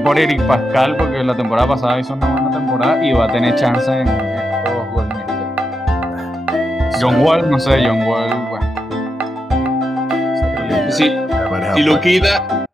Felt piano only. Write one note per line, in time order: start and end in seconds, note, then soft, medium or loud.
0.06 0.13 F4 medium
0.13 0.20 G4 medium
0.19 0.36 F4 medium
0.37 1.56 C4 medium
2.84 3.34 E4 medium
3.39 3.45 E4 medium
3.46 3.76 D4 medium
3.75 4.03 C4 medium
4.05 4.93 E4 medium
6.53 7.07 E4 medium
7.12 7.31 D4 medium
7.33 7.39 D4 medium
7.42 7.71 C4 medium
7.71 8.57 E4 medium
10.12 10.68 E4 loud
10.69 10.98 D4 medium
10.99 11.28 C4 medium
11.28 12.16 E4 medium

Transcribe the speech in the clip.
por Eric Pascal porque la temporada pasada hizo una buena temporada y va a tener chance en estos Golden State. John Wall, no sé, John Wall, bueno. O sea, creo que si, si lo quita,